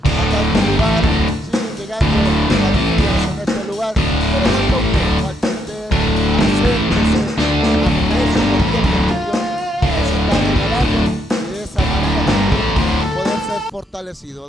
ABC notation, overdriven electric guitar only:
X:1
M:4/4
L:1/8
Q:1/4=123
K:Dm
V:1 name="Overdriven electric guitar" clef=bass
[D,,A,,D,]2 [G,,D,G,] [A,,E,A,] [D,,A,,D,] z3 | [D,,A,,D,]2 [G,,D,G,] [A,,E,A,] [D,,A,,D,] z3 | [D,,A,,D,]2 [G,,D,G,] [A,,E,A,] [D,,A,,D,] z3 | [D,,A,,D,]2 [G,,D,G,] [A,,E,A,] [D,,A,,D,] z [D,A,D]2 |
[D,,A,,D,]2 [G,,D,G,] [A,,E,A,] [D,,A,,D,] z3 | [D,,A,,D,]2 [G,,D,G,] [A,,E,A,] [D,,A,,D,] z3 | [D,,A,,D,]2 [G,,D,G,] [A,,E,A,] [D,,A,,D,] z3 |]